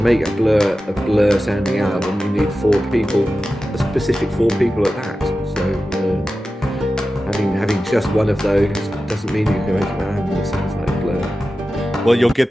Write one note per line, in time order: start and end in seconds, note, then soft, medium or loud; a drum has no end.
0.00 0.20 G1 medium
0.00 0.96 G2 medium
0.00 0.25 A4 loud
0.07 1.49 G3 soft
0.07 0.24 A#3 soft
0.07 0.25 D4 soft
0.07 0.97 D4 soft
0.07 0.24 G4 soft
0.07 cajon bass medium
0.25 0.42 G2 medium
0.25 0.42 D3 medium
0.25 0.42 G3 medium
0.25 0.43 A#3 medium
0.25 0.42 D4 medium
0.25 0.96 G4 medium
0.25 0.41 G4 medium
0.25 clap medium
0.42 0.59 D2 medium
0.42 0.59 A#3 soft
0.42 0.59 D4 soft
0.42 0.60 G4 soft
0.60 0.94 D3 medium
0.60 muted nylon-string guitar stroke medium
0.60 cajon slap medium
0.60 clap medium
0.77 0.95 A#3 soft
0.77 0.95 D4 soft
0.77 0.95 G4 soft
0.77 clap medium
0.95 1.12 C2 medium
0.95 1.13 C3 medium
0.95 2.02 C3 medium
0.95 1.13 D#3 medium
0.95 1.13 A#3 medium
0.95 1.13 C4 medium
0.95 1.12 G4 medium
0.95 cajon bass medium
0.95 cajon slap soft
1.13 1.61 C2 medium
1.13 1.31 A#3 soft
1.13 1.30 C4 soft
1.13 1.29 G4 soft
1.13 2.02 A#4 medium
1.13 cajon slap soft
1.30 1.65 A#3 soft
1.30 1.65 C4 soft
1.30 1.66 G4 soft
1.30 cajon slap medium
1.30 clap medium
1.49 2.36 C4 medium
1.49 cajon bass medium
1.49 cajon slap soft
1.66 1.83 C3 medium
1.66 2.19 D5 medium
1.66 muted nylon-string guitar stroke soft
1.66 clap medium
1.74 1.78 D#3 soft
1.74 1.78 A#3 soft
1.74 1.79 C4 soft
1.74 1.79 G4 soft
1.79 1.83 D#3 medium
1.79 1.83 A#3 soft
1.79 1.83 C4 medium
1.79 1.84 G4 medium
1.84 2.01 G2 medium
1.84 2.01 C3 medium
1.84 2.00 D#3 medium
1.84 2.01 A#3 medium
1.84 2.01 C4 medium
1.84 2.02 G4 medium
2.01 2.38 G2 medium
2.01 2.19 D#3 soft
2.01 2.19 A#3 soft
2.01 2.19 C4 soft
2.01 2.18 G4 soft
2.01 cajon slap medium
2.01 clap medium
2.19 2.37 A#3 soft
2.19 2.37 C4 soft
2.19 2.37 G4 soft
2.19 2.37 C5 medium
2.19 clap medium
2.37 2.54 C2 medium
2.37 2.54 C3 medium
2.37 3.80 C3 medium
2.37 2.55 D#3 medium
2.37 2.55 A#3 medium
2.37 2.54 C4 medium
2.37 2.54 G4 medium
2.37 2.50 A#4 loud
2.37 cajon bass medium
2.50 2.61 C5 medium
2.55 3.03 C2 medium
2.55 2.73 A#3 soft
2.55 2.72 C4 soft
2.55 2.71 G4 soft
2.55 cajon slap soft
2.62 2.73 A#4 medium
2.72 3.07 A#3 soft
2.72 3.07 C4 soft
2.72 3.07 G4 soft
2.72 3.09 A4 medium
2.72 cajon slap medium
2.72 clap medium
2.91 3.79 G3 medium
2.91 3.78 D#4 soft
2.91 cajon slap medium
3.03 cajon slap medium
3.08 3.25 C3 medium
3.08 3.80 A#4 medium
3.08 muted nylon-string guitar stroke medium
3.08 clap medium
3.15 3.20 D#3 soft
3.15 3.20 A#3 soft
3.15 3.21 C4 soft
3.15 3.21 G4 soft
3.15 cajon slap medium
3.21 3.25 D#3 medium
3.21 3.25 A#3 soft
3.21 3.25 C4 medium
3.21 3.25 G4 medium
3.25 3.42 G2 medium
3.25 3.43 C3 medium
3.25 3.42 D#3 medium
3.25 3.43 A#3 medium
3.25 3.43 C4 medium
3.25 3.43 G4 medium
3.25 cajon bass medium
3.38 cajon bass medium
3.44 3.61 A#2 medium
3.44 3.61 D#3 soft
3.44 3.61 A#3 soft
3.44 3.61 C4 soft
3.44 3.60 G4 soft
3.44 clap medium
3.51 cajon bass medium
3.61 3.79 A2 medium
3.61 3.78 A#3 soft
3.61 3.79 C4 soft
3.61 3.78 G4 soft
3.61 cajon bass medium
3.61 clap medium
3.74 cajon bass medium
3.78 3.96 G1 medium
3.78 5.18 G2 medium
3.78 3.96 D3 medium
3.78 3.96 G3 medium
3.78 4.31 G3 soft
3.78 3.96 A#3 medium
3.78 4.67 A#3 soft
3.78 3.96 D4 medium
3.78 4.14 D4 soft
3.78 3.95 G4 medium
3.78 3.99 G4 soft
3.78 cajon bass loud
3.96 4.45 G1 medium
3.96 4.13 A#3 soft
3.96 4.14 D4 soft
3.96 4.14 G4 soft
3.96 4.51 A#4 medium
3.96 cajon slap soft
4.14 4.32 D4 soft
4.14 muted nylon-string guitar stroke medium
4.14 cajon slap medium
4.14 clap medium
4.32 5.73 G3 medium
4.32 4.49 A#3 soft
4.32 5.72 D4 soft
4.32 4.49 D4 soft
4.32 4.49 G4 soft
4.32 cajon bass medium
4.32 cajon slap soft
4.49 4.66 G2 medium
4.49 4.67 D3 medium
4.49 4.67 G3 medium
4.49 4.67 A#3 medium
4.49 4.67 D4 medium
4.49 4.66 G4 medium
4.49 4.85 A4 medium
4.49 clap medium
4.67 4.83 D2 medium
4.67 6.66 A#3 soft
4.67 4.84 A#3 soft
4.67 4.84 D4 soft
4.67 4.85 G4 soft
4.84 5.18 D3 medium
4.84 5.21 G4 medium
4.84 muted nylon-string guitar stroke medium
4.84 cajon slap medium
4.84 clap medium
5.03 5.20 A#3 soft
5.03 5.20 D4 soft
5.03 5.20 G4 soft
5.03 clap medium
5.20 5.37 G1 medium
5.20 6.27 G2 medium
5.20 5.38 D3 medium
5.20 5.38 G3 medium
5.20 5.38 A#3 medium
5.20 5.38 D4 medium
5.20 5.37 G4 medium
5.20 5.57 A#4 loud
5.20 cajon bass medium
5.20 cajon slap soft
5.38 5.86 G1 medium
5.38 5.56 A#3 soft
5.38 5.56 D4 soft
5.38 5.55 G4 soft
5.38 cajon slap soft
5.56 5.91 C5 loud
5.56 muted nylon-string guitar stroke medium
5.56 cajon slap medium
5.56 clap medium
5.73 7.16 G3 medium
5.73 5.91 A#3 soft
5.73 6.63 D4 soft
5.73 5.91 D4 soft
5.73 5.91 G4 soft
5.73 cajon bass medium
5.73 cajon slap soft
5.91 6.08 G2 medium
5.91 6.09 D3 medium
5.91 6.09 G3 medium
5.91 6.09 A#3 medium
5.91 6.09 D4 medium
5.91 6.08 G4 medium
5.91 6.63 A#4 medium
5.91 clap medium
6.09 6.26 D2 medium
6.09 6.27 A#3 soft
6.09 6.27 D4 soft
6.09 6.26 G4 soft
6.27 6.45 A2 medium
6.27 muted nylon-string guitar stroke medium
6.27 cajon slap medium
6.27 clap medium
6.45 6.63 A#2 medium
6.45 6.62 A#3 soft
6.45 6.62 D4 soft
6.45 6.62 G4 soft
6.45 clap medium
6.62 6.79 C2 medium
6.62 6.80 C3 medium
6.62 7.69 C3 medium
6.62 6.80 D#3 medium
6.62 6.80 A#3 medium
6.62 6.79 C4 medium
6.62 6.79 G4 medium
6.62 cajon bass medium
6.80 7.28 C2 medium
6.80 6.97 A#3 soft
6.80 6.98 C4 soft
6.80 6.97 G4 soft
6.80 7.33 A#4 loud
6.80 cajon slap soft
6.98 muted nylon-string guitar stroke medium
6.98 cajon slap medium
6.98 clap medium
7.16 8.57 G3 medium
7.16 7.33 A#3 soft
7.16 7.33 C4 soft
7.16 7.33 G4 soft
7.16 cajon bass medium
7.33 7.50 C3 medium
7.33 7.49 C3 medium
7.33 7.50 D#3 medium
7.33 7.51 A#3 medium
7.33 7.51 C4 medium
7.33 7.50 G4 medium
7.33 7.68 A4 loud
7.33 clap medium
7.51 7.67 G2 medium
7.51 7.68 A#3 soft
7.51 7.68 C4 soft
7.51 7.68 G4 soft
7.69 8.04 G2 medium
7.69 7.86 G4 medium
7.69 muted nylon-string guitar stroke medium
7.69 cajon slap medium
7.69 clap medium
7.86 8.04 A#3 soft
7.86 8.04 C4 soft
7.86 8.03 G4 soft
7.86 7.95 A#4 loud
7.86 clap medium
7.95 8.04 A4 medium
8.04 8.20 G1 medium
8.04 10.88 G2 medium
8.04 8.21 D3 medium
8.04 8.22 G3 medium
8.04 8.22 A#3 medium
8.04 8.22 D4 medium
8.04 9.46 G4 loud
8.04 8.21 A4 medium
8.04 cajon bass loud
8.04 cajon slap soft
8.22 8.69 G1 medium
8.22 8.39 A#3 soft
8.22 8.39 D4 soft
8.22 8.57 D4 soft
8.22 8.39 A4 soft
8.40 muted nylon-string guitar stroke medium
8.40 cajon slap medium
8.40 clap medium
8.57 9.44 G3 medium
8.57 8.75 A#3 soft
8.57 8.75 D4 soft
8.57 8.74 A4 soft
8.57 cajon bass medium
8.75 8.91 G2 medium
8.75 8.92 D3 medium
8.75 8.92 G3 medium
8.75 8.93 A#3 medium
8.75 9.46 D4 soft
8.75 8.92 D4 medium
8.75 8.91 A4 medium
8.75 clap medium
8.92 9.09 D2 medium
8.92 9.10 A#3 soft
8.92 9.09 D4 soft
8.92 9.09 A4 soft
8.92 cajon slap medium
9.10 9.44 D3 medium
9.10 muted nylon-string guitar stroke soft
9.10 clap medium
9.27 9.46 A#3 soft
9.27 9.45 D4 soft
9.27 9.45 A4 soft
9.27 cajon bass medium
9.27 clap medium
9.46 9.62 G1 medium
9.46 9.81 D3 medium
9.46 9.81 G3 medium
9.46 9.81 A#3 medium
9.46 9.81 D4 medium
9.46 9.80 G4 medium
9.46 muted nylon-string guitar stroke medium
9.46 cajon bass loud
9.64 10.27 G1 medium
9.64 9.71 G3 soft
9.68 9.75 G3 soft
9.68 9.71 A#3 soft
9.68 9.72 D4 soft
9.68 9.72 G4 soft
9.72 9.76 A#3 soft
9.72 9.76 D4 medium
9.72 9.77 G4 medium
9.76 9.80 G3 medium
9.76 9.80 A#3 medium
9.76 9.81 D4 medium
9.76 9.81 G4 medium
9.81 10.15 D3 medium
9.81 10.15 G3 medium
9.81 10.16 A#3 medium
9.81 10.16 A#3 soft
9.81 10.16 D4 medium
9.81 10.17 D4 soft
9.81 10.16 G4 medium
9.81 10.17 G4 medium
9.81 cajon slap medium
10.00 cajon bass medium
10.00 cajon slap soft
10.16 10.34 D3 medium
10.16 10.34 G3 medium
10.16 10.34 A#3 medium
10.16 10.34 D4 medium
10.16 10.34 G4 medium
10.16 muted nylon-string guitar stroke medium
10.16 cajon slap soft
10.26 10.29 G3 soft
10.26 10.30 A#3 soft
10.26 10.30 D4 medium
10.26 10.30 G4 medium
10.30 10.34 G3 medium
10.30 10.34 A#3 medium
10.30 10.34 D4 medium
10.30 10.35 G4 medium
10.35 10.50 G1 medium
10.35 10.52 D3 medium
10.35 10.50 G3 medium
10.35 10.51 A#3 medium
10.35 10.52 A#3 soft
10.35 10.52 D4 soft
10.35 10.51 D4 medium
10.35 10.52 G4 soft
10.35 10.52 G4 medium
10.52 10.84 G1 medium
10.52 10.69 G3 medium
10.52 10.69 A#3 medium
10.52 10.70 D4 medium
10.52 10.68 G4 medium
10.52 muted nylon-string guitar stroke medium
10.52 cajon bass medium
10.52 cajon slap medium
10.70 10.88 A#3 soft
10.70 10.87 D4 medium
10.70 10.88 D4 soft
10.70 10.87 G4 medium
10.70 10.87 G4 soft
10.87 11.03 G1 medium
10.87 11.23 D3 medium
10.87 11.23 G3 medium
10.87 11.23 A#3 medium
10.87 11.23 D4 medium
10.87 11.23 G4 medium
10.87 muted nylon-string guitar stroke medium
10.87 cajon bass loud
11.05 11.69 G1 medium
11.05 cajon slap soft
11.14 11.17 G3 soft
11.14 11.18 A#3 soft
11.14 11.18 D4 soft
11.14 11.18 G4 soft
11.18 11.22 G3 soft
11.18 11.23 A#3 medium
11.18 11.23 D4 medium
11.18 11.23 G4 medium
11.23 11.57 D3 medium
11.23 11.57 G3 medium
11.23 11.57 A#3 medium
11.23 11.58 A#3 soft
11.23 11.58 D4 medium
11.23 11.58 G4 medium
11.23 cajon slap medium
11.41 cajon bass medium
11.58 11.75 D3 medium
11.58 11.76 G3 medium
11.58 11.76 A#3 medium
11.58 11.75 D4 medium
11.58 11.74 G4 medium
11.58 muted nylon-string guitar stroke medium
11.58 cajon slap soft
11.68 11.71 G3 medium
11.68 11.71 A#3 medium
11.68 11.72 D4 medium
11.68 11.73 G4 medium
11.72 11.92 G1 medium
11.72 11.76 G3 medium
11.72 11.76 A#3 medium
11.72 11.77 D4 medium
11.72 11.93 D4 soft
11.72 11.77 G4 medium
11.72 11.93 G4 soft
11.77 11.94 D3 medium
11.77 11.94 G3 medium
11.77 11.93 A#3 soft
11.77 11.94 A#3 loud
11.77 11.94 D4 medium
11.77 11.94 G4 medium
11.94 12.26 G2 medium
11.94 12.12 G3 medium
11.94 12.12 A#3 medium
11.94 12.12 D4 medium
11.94 12.11 G4 medium
11.94 muted nylon-string guitar stroke soft
11.94 cajon slap loud
12.11 12.28 A#3 soft
12.11 12.29 A#3 soft
12.11 12.29 D4 soft
12.11 12.30 D4 soft
12.11 12.29 G4 soft
12.11 12.29 G4 medium
12.28 12.34 C2 medium
12.28 12.34 C3 medium
12.28 12.34 D#3 medium
12.28 12.34 G3 medium
12.28 12.34 A#3 medium
12.28 12.34 C4 medium
12.28 12.34 D#4 medium
12.28 12.34 G4 medium
12.28 cajon bass loud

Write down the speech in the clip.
make a blur a blur sounding album, you need four people a specific four people at that. So you know, having having just one of those doesn't mean you can make an album that sounds like Blur. Well, you'll get